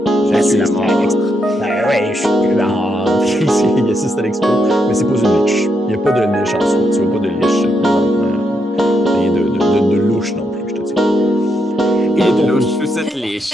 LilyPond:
\new Staff \with { instrumentName = "FM electric piano" } { \time 4/4 \key gis \dorian \tempo 4 = 110 << { r2 r8 dis''8 eis''16 gis''8. | r1 | r2. <dis'' fis''>8 gis''16 ais''16~ | ais''16 r2. r8. |
r1 | r1 | } \\ { <gis ais cis' eis' gis'>8 <gis ais bis cis' eis' gis'>8. r16 <gis ais cis' eis' ais'>4. r4 | <gis b dis' fis' ais'>4~ <gis b dis' fis' ais'>16 r16 <gis b dis' fis' ais'>8 r16 <gis b dis' fis' gis'>4. r16 | <gis b dis' fis' cis''>8 <gis b dis' fis' ais'>8. r16 <gis b dis' fis' gis'>4. r4 | <gis ais cis' eis' ais'>4~ <gis ais cis' eis' ais'>16 r16 <gis ais cis' eis' cis''>8 r16 <gis ais cis' eis' ais'>4. r16 |
<gis ais cis' eis' ais'>8 <gis ais cis' eis' ais'>8. r16 <gis ais cis' eis' gis'>4. r4 | <gis b dis' fis' ais'>4~ <gis b dis' fis' ais'>16 r16 <gis b dis' fis' ais'>8 r16 <gis b dis' fis' ais'>4. r16 | } >> }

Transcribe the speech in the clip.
La J'assiste à mort? l'expo. Ben ouais, je suis mort. Il assiste à l'expo, mais c'est pas une liche. Il n'y a pas de liche en soi. Tu vois pas de liche euh, présentement. Rien de, de, de, de louche non plus, je te dirais. Il y a de de ton louche sous cette liche.